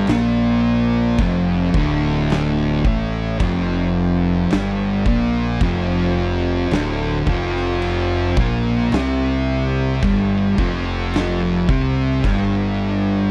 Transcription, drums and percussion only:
0.07 snare loud
0.07 crash medium
1.18 kick loud
1.18 crash medium
1.74 kick loud
2.30 snare loud
2.30 crash medium
2.85 kick loud
3.40 kick loud
3.40 crash medium
4.50 snare loud
4.50 crash medium
5.06 kick loud
5.61 kick loud
5.61 crash medium
6.71 snare loud
6.71 crash medium
7.27 kick loud
7.56 snare soft
7.82 crash medium
8.37 kick loud
8.92 snare loud
8.92 crash medium
10.03 kick loud
10.03 crash medium
10.58 kick loud
11.14 snare loud
11.14 crash medium
11.69 kick loud
12.24 kick medium
12.24 crash medium

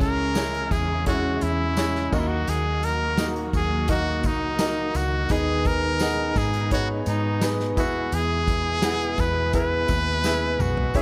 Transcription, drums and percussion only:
0.01 kick medium
0.01 closed hi-hat medium
0.01 tambourine soft
0.35 snare loud
0.35 closed hi-hat medium
0.35 tambourine medium
0.54 closed hi-hat soft
0.71 kick medium
0.71 closed hi-hat medium
0.71 tambourine soft
1.06 kick medium
1.06 closed hi-hat loud
1.06 tambourine soft
1.41 closed hi-hat medium
1.41 tambourine soft
1.77 snare loud
1.77 closed hi-hat medium
1.77 tambourine medium
1.95 snare soft
2.12 kick loud
2.12 tambourine medium
2.12 crash medium
2.47 closed hi-hat medium
2.47 tambourine soft
2.83 closed hi-hat medium
2.83 tambourine soft
3.17 snare loud
3.17 closed hi-hat medium
3.17 tambourine medium
3.36 closed hi-hat soft
3.53 kick loud
3.53 closed hi-hat medium
3.53 tambourine soft
3.88 kick loud
3.88 closed hi-hat medium
3.88 tambourine soft
4.23 kick loud
4.23 closed hi-hat medium
4.23 tambourine soft
4.59 snare loud
4.59 closed hi-hat medium
4.59 tambourine medium
4.95 closed hi-hat medium
4.95 tambourine medium
5.29 kick loud
5.29 closed hi-hat medium
5.29 tambourine soft
5.64 kick medium
5.64 closed hi-hat medium
5.64 tambourine soft
6.00 snare loud
6.00 closed hi-hat loud
6.00 tambourine medium
6.36 kick medium
6.36 closed hi-hat medium
6.36 tambourine soft
6.54 closed hi-hat soft
6.71 kick medium
6.71 closed hi-hat loud
6.71 tambourine soft
7.06 closed hi-hat medium
7.06 tambourine medium
7.41 snare loud
7.41 closed hi-hat medium
7.41 tambourine medium
7.60 snare soft
7.77 kick loud
7.77 closed hi-hat medium
7.77 tambourine medium
8.12 closed hi-hat medium
8.12 tambourine soft
8.47 kick medium
8.47 closed hi-hat medium
8.47 tambourine soft
8.82 snare loud
8.82 closed hi-hat medium
8.82 tambourine medium
9.01 closed hi-hat soft
9.18 kick medium
9.18 closed hi-hat medium
9.18 tambourine medium
9.53 kick medium
9.53 closed hi-hat loud
9.53 tambourine soft
9.88 kick loud
9.88 closed hi-hat medium
9.88 tambourine medium
10.24 snare medium
10.24 tambourine medium
10.60 mid tom medium
10.60 tambourine medium
10.77 floor tom medium
10.94 kick loud
10.94 closed hi-hat medium
10.94 tambourine soft

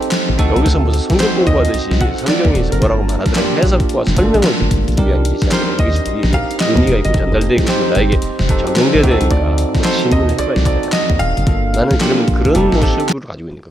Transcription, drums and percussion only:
0.02 closed hi-hat medium
0.11 snare loud
0.11 clap medium
0.11 closed hi-hat medium
0.39 kick medium
0.39 closed hi-hat medium
0.56 closed hi-hat soft
0.66 kick loud
0.66 closed hi-hat medium
0.94 closed hi-hat medium
1.10 kick loud
1.10 snare medium
1.10 closed hi-hat medium
1.20 snare loud
1.20 clap medium
1.20 closed hi-hat medium
1.47 kick loud
1.47 closed hi-hat medium
1.65 closed hi-hat medium
1.74 closed hi-hat medium
1.91 snare medium
2.01 kick loud
2.01 closed hi-hat medium
2.18 closed hi-hat soft
2.27 snare loud
2.27 clap medium
2.27 closed hi-hat medium
2.45 kick medium
2.55 closed hi-hat medium
2.72 closed hi-hat medium
2.82 kick loud
2.82 closed hi-hat medium
3.09 closed hi-hat medium
3.26 kick loud
3.26 snare medium
3.26 closed hi-hat soft
3.35 snare loud
3.35 clap medium
3.35 closed hi-hat medium
3.63 kick medium
3.63 closed hi-hat medium
3.80 kick medium
3.80 closed hi-hat medium
3.89 closed hi-hat medium
4.07 snare medium
4.17 kick loud
4.17 closed hi-hat medium
4.34 closed hi-hat medium
4.43 snare loud
4.43 clap medium
4.43 closed hi-hat medium
4.71 kick medium
4.71 closed hi-hat medium
4.88 closed hi-hat medium
4.97 kick loud
4.97 closed hi-hat medium
5.25 closed hi-hat medium
5.42 kick loud
5.42 snare medium
5.42 closed hi-hat medium
5.51 snare loud
5.51 clap medium
5.51 closed hi-hat medium
5.79 kick medium
5.79 closed hi-hat medium
5.96 closed hi-hat medium
6.06 closed hi-hat medium
6.23 snare medium
6.33 kick loud
6.33 closed hi-hat medium
6.51 closed hi-hat medium
6.60 snare loud
6.60 clap medium
6.60 closed hi-hat medium
6.77 kick medium
6.87 closed hi-hat medium
7.05 closed hi-hat soft
7.14 kick loud
7.14 closed hi-hat medium
7.41 closed hi-hat medium
7.58 kick medium
7.58 snare medium
7.58 closed hi-hat medium
7.67 snare loud
7.67 clap medium
7.67 closed hi-hat medium
7.95 closed hi-hat medium
8.12 kick medium
8.12 closed hi-hat medium
8.22 closed hi-hat medium
8.39 snare medium
8.49 kick loud
8.49 closed hi-hat medium
8.67 closed hi-hat soft
8.76 snare loud
8.76 clap medium
8.76 closed hi-hat medium
9.04 kick medium
9.04 closed hi-hat medium
9.21 closed hi-hat medium
9.31 kick loud
9.31 closed hi-hat medium
9.58 closed hi-hat medium
9.75 kick medium
9.75 snare medium
9.75 closed hi-hat medium
9.84 snare loud
9.84 clap medium
9.84 closed hi-hat medium
10.12 kick loud
10.12 closed hi-hat medium
10.29 closed hi-hat medium
10.38 closed hi-hat medium
10.56 snare medium
10.65 kick medium
10.65 closed hi-hat medium
10.83 closed hi-hat soft
10.92 snare loud
10.92 clap medium
10.92 closed hi-hat medium
11.10 kick medium
11.20 closed hi-hat medium
11.37 closed hi-hat medium
11.47 kick loud
11.47 closed hi-hat medium
11.74 closed hi-hat medium
11.91 kick loud
11.91 snare medium
11.91 closed hi-hat medium
12.00 snare loud
12.00 clap medium
12.00 closed hi-hat medium
12.28 kick medium
12.28 closed hi-hat medium
12.45 kick medium
12.45 closed hi-hat medium
12.55 closed hi-hat medium
12.72 snare medium
12.82 kick loud
12.82 closed hi-hat medium
13.00 closed hi-hat medium
13.09 snare loud
13.09 clap medium
13.09 closed hi-hat medium

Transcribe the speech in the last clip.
여기서 무슨 성경 공부하듯이 성경에서 뭐라고 말하더라 해석과 설명을 지금 듣기 위한 것이 아니라 이것이 우리에게 의미가 있고 전달되고 것이고 나에게 적용돼야 되니까 한번 질문을 해봐야 되잖아요. 나는 그러면 그런 모습을 가지고 있는가?